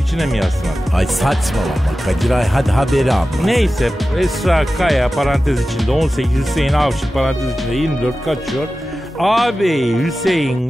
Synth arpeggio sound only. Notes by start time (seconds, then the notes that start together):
0.08 F#4
0.19 A#4
0.31 C#5
0.42 F#5
0.53 C#5
0.64 A#4
0.75 F#4
0.87 C#4
0.98 F#4
1.09 A#4
1.20 C#5
1.31 F#5
1.43 C#5
1.54 A#4
1.65 F#4
1.76 D#4
1.87 F#4
1.99 A#4
2.10 B4
2.21 D#5
2.32 B4
2.43 A#4
2.55 F#4
2.66 D#4
2.77 F#4
2.88 A#4
2.99 B4
3.11 D#5
3.22 B4
3.33 A#4
3.44 F#4
3.55 D#4
3.67 G#4
3.78 A#4
3.89 B4
4.00 D#5
4.11 B4
4.22 A#4
4.34 G#4
4.45 D#4
4.56 G#4
4.67 A#4
4.78 B4
4.90 D#5
5.01 B4
5.12 A#4
5.23 G#4
5.35 C#4
5.46 F4
5.57 A#4
5.68 C#5
5.79 F5
5.90 C#5
6.02 A#4
6.13 F4
6.24 C#4
6.35 F4
6.46 A#4
6.58 C#5
6.69 F5
6.80 C#5
6.91 A#4
7.02 F4
7.13 C#4
7.25 D#4
7.36 F#4
7.47 A#4
7.58 C#5
7.70 A#4
7.81 F#4
7.92 D#4
8.03 C#4
8.14 D#4
8.25 F#4
8.37 A#4
8.48 C#5
8.59 A#4
8.70 F#4
8.81 D#4
8.93 D4
9.04 F4
9.15 A#4
9.26 D5
9.37 F5
9.49 D5
9.60 A#4
9.71 F4
9.82 D4
9.94 F4
10.05 A#4
10.16 D5
10.27 F5
10.38 D5
10.49 A#4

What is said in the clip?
içine mi yazsın adam? Ay saçmalama Kadir ay hadi haberi anlat. Neyse Esra Kaya parantez içinde 18 Hüseyin Avşin parantez içinde 24 kaçıyor. Ağabey Hüseyin